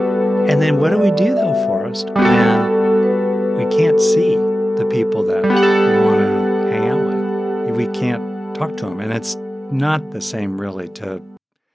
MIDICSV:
0, 0, Header, 1, 3, 480
1, 0, Start_track
1, 0, Key_signature, 1, "major"
1, 0, Tempo, 833333
1, 1257, Time_signature, 4, 2, 24, 8
1, 6551, End_track
2, 0, Start_track
2, 0, Title_t, "Vibraphone"
2, 0, Program_c, 0, 11
2, 0, Note_on_c, 0, 71, 73
2, 189, Note_off_c, 0, 71, 0
2, 216, Note_on_c, 0, 71, 63
2, 523, Note_off_c, 0, 71, 0
2, 548, Note_on_c, 0, 74, 60
2, 783, Note_off_c, 0, 74, 0
2, 786, Note_on_c, 0, 76, 69
2, 999, Note_off_c, 0, 76, 0
2, 1508, Note_on_c, 0, 69, 74
2, 1720, Note_off_c, 0, 69, 0
2, 1745, Note_on_c, 0, 71, 78
2, 2107, Note_off_c, 0, 71, 0
2, 2134, Note_on_c, 0, 69, 69
2, 3158, Note_off_c, 0, 69, 0
2, 3188, Note_on_c, 0, 67, 75
2, 4600, Note_off_c, 0, 67, 0
2, 6551, End_track
3, 0, Start_track
3, 0, Title_t, "Synth keys"
3, 0, Program_c, 1, 88
3, 0, Control_c, 1, 64, 127
3, 0, Note_on_c, 1, 55, 75
3, 0, Note_on_c, 1, 59, 70
3, 0, Note_on_c, 1, 66, 64
3, 0, Note_on_c, 1, 69, 79
3, 1230, Note_off_c, 1, 55, 0
3, 1240, Note_off_c, 1, 59, 0
3, 1242, Note_on_c, 1, 55, 67
3, 1249, Note_off_c, 1, 66, 0
3, 1259, Note_off_c, 1, 69, 0
3, 1260, Note_on_c, 1, 59, 61
3, 1278, Note_on_c, 1, 66, 62
3, 1296, Note_on_c, 1, 69, 71
3, 3126, Note_off_c, 1, 55, 0
3, 3133, Note_on_c, 1, 55, 66
3, 3156, Note_off_c, 1, 59, 0
3, 3165, Note_off_c, 1, 66, 0
3, 3169, Note_on_c, 1, 59, 62
3, 3174, Note_off_c, 1, 69, 0
3, 3186, Control_c, 1, 64, 0
3, 3206, Note_on_c, 1, 78, 60
3, 3242, Note_on_c, 1, 69, 78
3, 3286, Control_c, 1, 64, 127
3, 5202, Note_off_c, 1, 55, 0
3, 5239, Note_off_c, 1, 59, 0
3, 5275, Note_off_c, 1, 78, 0
3, 5312, Note_off_c, 1, 69, 0
3, 6546, Control_c, 1, 64, 0
3, 6551, End_track
0, 0, End_of_file